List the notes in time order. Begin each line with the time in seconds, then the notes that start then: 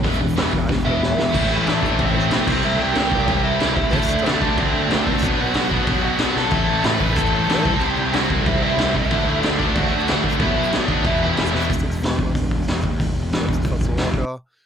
0.03 E1 E2 B2 E3 G#3 B3, kick, open hi-hat
0.20 E1 E2 B2 E3 G#3
0.36 E1 E2 B2 E3 G#3 B3, snare, open hi-hat
0.53 E1 E2 B2 E3 G#3, kick
0.69 E1 E2 B2 E3 G#3, kick, snare
0.85 E1 E2 B2 E3 G#3 B3 E4 E5
1.01 E1 E2 B2 E3 G#3, snare
1.17 E1 E2 B2 E3 G#3 E4 E5, snare
1.33 A1 A2 E3 A3 C4 E4, kick, crash
1.51 A1
1.66 A1 A2 E3 A3 D4 D5, snare, crash
1.82 A1 A2 E3 A3 C4 E4, kick
1.98 A1 A2 E3 A3 C4 C5, kick, crash
2.16 A1
2.30 B1 A2 E3 A3 C4 E4 C5, snare, crash
2.46 C2 C3 G3 C4 E4, kick, crash
2.63 C2 C3 G3 C4 E4 E5, crash
2.80 C2 G4 G5
2.94 C2 C3 G3 C4 E4, snare, crash
3.10 C2 C3 G3 C4, kick
3.27 C2 C3 G3 C4, kick, crash
3.43 C3 G3 C4 E4 E5
3.60 C2 C3 G3 C4, snare, crash
3.75 C2 C3 G3 C4 E4 E5, kick
3.92 D2 D3 F#3 A3 D4, kick, crash
4.10 D2
4.24 D2 D3 A3 D4 D5, snare, crash
4.41 D2 D3 F#3 A3 D4, kick
4.57 D2 D3 A3 C4 D4 C5, kick, crash
4.74 D2
4.90 D2 D3 F#3 A3 C4 D4 C5, snare, crash
5.06 D2 D3 A3 D4, kick
5.22 B1 B2 F#3 B3 D4 D5, kick, crash
5.39 B1 F#4 F#5
5.54 B1 B2 F#3 B3, snare, crash
5.71 B1 B2 F#3 B3 D4, kick
5.87 B1 B2 F#3 B3, kick, crash
6.05 F#4 F#5
6.18 B1 B2 F#3 B3 D4, snare, crash
6.35 B1 B2 F#3 B3 A4 A5, snare
6.51 A1 A2 E3 A3 C4 E4, kick, crash
6.69 A1
6.84 A1 A2 E3 A3 B4 B5, snare, crash
7.00 A1 A2 E3 A3 C4 E4, kick
7.15 A1 A2 E3 A3 A4 A5, kick, crash
7.32 A1
7.48 A1 A2 E3 A3 C4 E4, snare, crash
7.63 C2 C3 G3 C4, kick
7.68 E4
7.80 C2 C3 G3 C4 G4, crash
7.84 G5
7.98 C2
8.12 C2 C3 G3 C4 E4 F#4 F#5, snare, crash
8.30 C2 C3 G3 C4, kick
8.46 C2 C3 G3 C4 E4 E5, kick, crash
8.61 C3 G3 C4 E4 E5
8.78 C2 C3 G3 C4, snare, crash
8.95 C2 C3 G3 C4 E4 E5, kick
9.11 D2 D3 F#3 A3 D4, kick, crash
9.27 D2
9.43 D2 D3 A3 D4 D5, snare, crash
9.60 D2 D3 F#3 A3 D4, kick
9.75 D2 D3 A3 D4 F#4 F#5, kick, crash
9.92 D2
10.07 D2 D3 F#3 A3 D4, snare, crash
10.23 D2 D3 A3 D4, kick
10.39 B1 B2 F#3 B3 D4 E4 E5, kick, crash
10.57 B1
10.71 B1 B2 F#3 B3 D4 D5, snare, crash
10.87 D#2 B2 F#3 B3 D4, kick
11.03 E1 E2 B2 E3 G3 B3 E4 E5, kick, crash
11.37 E1 E2 B2 E3, snare, crash
11.52 E1 E2 B2 E3 G3 B3 E4, snare
11.70 E1, kick, open hi-hat
11.86 E1
12.02 E1, snare, open hi-hat
12.18 E1, kick
12.35 E1, kick, open hi-hat
12.51 E1, kick
12.67 E1, snare, open hi-hat
12.84 D#2, kick
13.00 E1, kick, open hi-hat
13.16 E1
13.32 E1, snare, open hi-hat
13.49 E1, kick
13.65 E1, kick, open hi-hat
13.81 E1, kick
13.97 E1, snare, open hi-hat
14.13 E1, kick